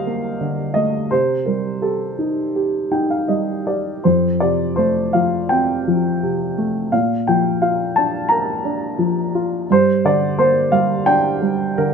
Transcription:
0.00 1.08 G2 soft
0.00 0.41 D3 soft
0.00 0.07 A#3 soft
0.00 1.08 G4 soft
0.00 1.14 A#4 medium
0.00 1.11 C5 medium
0.00 0.74 D#5 medium
0.00 0.79 F5 medium
0.07 1.09 A#3 soft
0.41 1.10 D3 soft
0.74 1.11 A3 soft
0.74 1.08 D#5 medium
1.11 4.01 C3 soft
1.11 1.49 C5 medium
1.46 2.89 G3 soft
1.46 1.84 A#4 soft
1.82 2.54 G4 soft
1.82 3.63 A4 soft
2.19 2.90 D#4 soft
2.56 3.65 G4 soft
2.91 4.01 D#4 soft
2.91 3.10 G5 soft
3.10 3.28 F5 soft
3.28 4.02 G3 soft
3.28 3.64 D#5 soft
3.67 4.04 G4 soft
3.67 4.02 D5 soft
4.04 6.88 F2 soft
4.04 4.43 C5 medium
4.40 5.83 C3 soft
4.40 4.79 D5 soft
4.76 6.18 A3 soft
4.76 5.15 C5 medium
5.13 5.86 F3 soft
5.13 5.51 F5 medium
5.49 6.88 C4 soft
5.49 6.53 G5 medium
5.88 6.90 F3 soft
6.23 6.90 C3 soft
6.58 6.91 A3 soft
6.92 9.65 A#2 soft
6.92 7.24 F5 medium
7.27 8.62 F3 soft
7.27 7.63 G5 medium
7.62 8.95 F4 soft
7.62 7.98 F5 medium
7.96 8.63 D4 soft
7.96 8.31 A5 medium
8.29 9.65 A#4 soft
8.29 9.29 A#5 medium
8.65 9.65 D4 soft
8.99 9.66 F3 soft
9.35 9.68 F4 soft
9.70 11.93 G2 soft
9.70 10.02 C5 medium
10.05 11.38 D3 soft
10.05 10.39 D5 medium
10.39 11.74 A#3 soft
10.39 10.73 C5 medium
10.72 11.40 G3 soft
10.72 11.07 F5 medium
11.06 11.93 D4 soft
11.06 11.80 G5 medium
11.42 11.93 G3 soft
11.78 11.93 D3 soft
11.78 11.93 A#4 medium

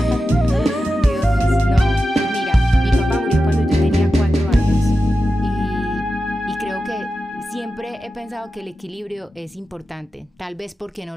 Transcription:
0.00 0.13 A#1 medium
0.00 1.43 G3 medium
0.00 1.43 A#3 medium
0.00 1.40 C4 medium
0.00 1.42 D#4 medium
0.00 1.20 G4 medium
0.00 0.33 D#5 loud
0.12 closed hi-hat soft
0.29 0.59 A#1 medium
0.29 0.42 F5 medium
0.29 closed hi-hat medium
0.29 muted conga soft
0.29 low conga medium
0.41 0.51 D#5 medium
0.48 0.60 C#5 medium
0.48 closed hi-hat soft
0.59 0.68 D#5 medium
0.66 1.09 D#5 medium
0.66 snare loud
0.66 high conga medium
0.85 closed hi-hat soft
0.85 high conga medium
1.03 muted fingered electric bass stroke soft
1.03 kick medium
1.03 closed hi-hat medium
1.09 1.25 C#5 medium
1.22 1.37 G#1 medium
1.22 1.79 F5 medium
1.22 closed hi-hat medium
1.40 1.99 G#1 loud
1.40 2.70 C4 medium
1.40 2.70 C#4 medium
1.40 2.71 F4 medium
1.40 1.49 F#4 medium
1.40 closed hi-hat medium
1.40 muted conga medium
1.50 2.75 G4 medium
1.59 closed hi-hat medium
1.78 4.09 G5 medium
1.78 kick loud
1.78 closed hi-hat medium
1.78 muted conga soft
1.97 closed hi-hat medium
2.16 snare loud
2.16 high conga medium
2.34 closed hi-hat medium
2.54 3.14 A#1 medium
2.54 kick loud
2.54 open hi-hat medium
2.54 muted conga soft
2.72 2.92 C4 soft
2.72 2.91 F4 medium
2.72 kick medium
2.72 closed hi-hat soft
2.92 3.72 C4 medium
2.92 3.11 C#4 medium
2.92 3.71 C#4 medium
2.92 3.72 F4 medium
2.92 3.11 G4 medium
2.92 3.73 G4 medium
2.92 kick medium
2.92 closed hi-hat medium
3.12 3.31 F4 medium
3.12 3.31 A#4 medium
3.12 closed hi-hat medium
3.31 3.63 D#2 medium
3.31 3.51 C#4 medium
3.31 3.51 G4 medium
3.31 closed hi-hat medium
3.31 muted conga medium
3.31 low conga medium
3.51 3.90 A#3 soft
3.51 3.90 D#4 soft
3.51 closed hi-hat soft
3.71 3.88 D#2 medium
3.71 4.41 A#3 medium
3.71 4.42 C#4 medium
3.71 4.42 F4 medium
3.71 4.43 G4 medium
3.71 snare medium
3.71 high conga medium
3.91 4.08 F2 medium
3.91 snare medium
3.91 high conga medium
4.13 4.44 D#2 medium
4.13 snare medium
4.34 snare medium
4.48 9.07 A#3 medium
4.53 9.13 G#1 loud
4.53 9.11 C4 medium
4.53 8.63 G#5 medium
4.53 kick medium
4.53 open hi-hat medium
4.53 muted conga medium
4.57 9.16 D#4 medium
4.61 9.20 G3 medium

